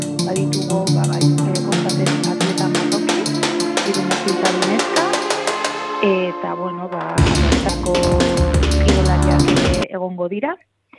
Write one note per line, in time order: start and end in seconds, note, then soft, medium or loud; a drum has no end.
0.00 7.14 A3 medium
0.00 7.14 D4 medium
0.00 7.14 F4 medium
0.00 1.68 D5 medium
0.00 closed hi-hat medium
0.00 riser medium
0.19 0.35 F3 medium
0.19 closed hi-hat medium
0.19 tambourine medium
0.36 0.52 D3 medium
0.36 closed hi-hat medium
0.53 closed hi-hat medium
0.53 tambourine medium
0.61 tambourine soft
0.70 0.86 F3 medium
0.70 closed hi-hat medium
0.87 1.03 D3 medium
0.87 closed hi-hat medium
0.87 tambourine medium
1.04 closed hi-hat medium
1.13 tambourine soft
1.21 1.28 D3 loud
1.21 closed hi-hat medium
1.21 tambourine medium
1.38 1.50 D3 loud
1.38 closed hi-hat medium
1.55 1.71 D3 medium
1.55 closed hi-hat medium
1.55 tambourine medium
1.72 1.89 F3 medium
1.72 7.14 C5 medium
1.72 snare soft
1.72 closed hi-hat medium
1.89 2.06 D3 medium
1.89 closed hi-hat medium
1.89 tambourine medium
2.06 snare medium
2.06 closed hi-hat medium
2.23 2.39 F3 medium
2.23 closed hi-hat medium
2.23 tambourine medium
2.40 2.57 F3 medium
2.40 snare medium
2.40 closed hi-hat medium
2.49 tambourine soft
2.58 2.74 D3 medium
2.58 closed hi-hat medium
2.58 tambourine medium
2.75 snare medium
2.75 closed hi-hat medium
2.92 3.07 F3 medium
2.92 closed hi-hat medium
2.92 tambourine medium
3.09 3.25 F3 medium
3.09 snare medium
3.09 closed hi-hat loud
3.26 3.42 D3 medium
3.26 closed hi-hat medium
3.26 tambourine medium
3.34 tambourine soft
3.43 snare medium
3.43 closed hi-hat medium
3.60 3.76 F3 medium
3.60 closed hi-hat medium
3.60 tambourine medium
3.77 3.93 F3 medium
3.77 snare medium
3.77 closed hi-hat medium
3.86 tambourine soft
3.94 4.10 D3 medium
3.94 closed hi-hat medium
3.94 tambourine medium
4.11 snare medium
4.11 closed hi-hat medium
4.28 4.44 F3 medium
4.28 closed hi-hat medium
4.28 tambourine medium
4.45 4.61 F3 medium
4.45 snare medium
4.45 closed hi-hat loud
4.62 4.78 D3 medium
4.62 snare medium
4.62 closed hi-hat medium
4.62 tambourine medium
4.79 4.95 F3 medium
4.79 snare medium
4.79 closed hi-hat medium
4.96 5.12 D3 medium
4.96 snare medium
4.96 closed hi-hat medium
4.96 tambourine medium
5.13 5.29 F3 medium
5.13 snare medium
5.13 closed hi-hat loud
5.22 tambourine soft
5.30 5.46 D3 medium
5.30 snare medium
5.30 closed hi-hat medium
5.30 tambourine medium
5.47 5.64 F3 medium
5.47 snare medium
5.47 closed hi-hat medium
5.64 5.80 D3 medium
5.64 snare loud
5.64 closed hi-hat medium
5.64 tambourine medium
6.92 high tom medium
7.01 mid tom medium
7.09 mid tom medium
7.18 7.51 D2 loud
7.18 9.84 A3 medium
7.18 9.84 D4 medium
7.18 9.84 F4 medium
7.18 9.84 D5 medium
7.18 kick loud
7.18 closed hi-hat loud
7.18 crash loud
7.18 impact medium
7.26 snare soft
7.35 closed hi-hat medium
7.35 tambourine medium
7.52 snare loud
7.52 closed hi-hat loud
7.61 closed hi-hat soft
7.69 closed hi-hat medium
7.69 tambourine medium
7.86 closed hi-hat loud
7.95 snare soft
7.95 tambourine soft
8.03 8.36 F1 loud
8.03 closed hi-hat medium
8.03 tambourine medium
8.12 kick medium
8.12 closed hi-hat soft
8.20 snare loud
8.20 closed hi-hat loud
8.29 closed hi-hat soft
8.37 8.87 D2 loud
8.37 kick loud
8.37 closed hi-hat medium
8.37 tambourine medium
8.54 kick loud
8.54 closed hi-hat loud
8.63 snare soft
8.71 closed hi-hat medium
8.71 tambourine medium
8.88 9.38 D2 loud
8.88 snare loud
8.88 closed hi-hat loud
8.97 closed hi-hat soft
9.05 closed hi-hat medium
9.05 tambourine medium
9.22 closed hi-hat loud
9.31 tambourine soft
9.39 9.84 F1 loud
9.39 closed hi-hat medium
9.39 tambourine medium
9.48 snare soft
9.48 closed hi-hat soft
9.56 snare loud
9.56 closed hi-hat medium
9.65 kick loud
9.65 snare medium
9.65 closed hi-hat soft
9.74 closed hi-hat medium
9.74 tambourine medium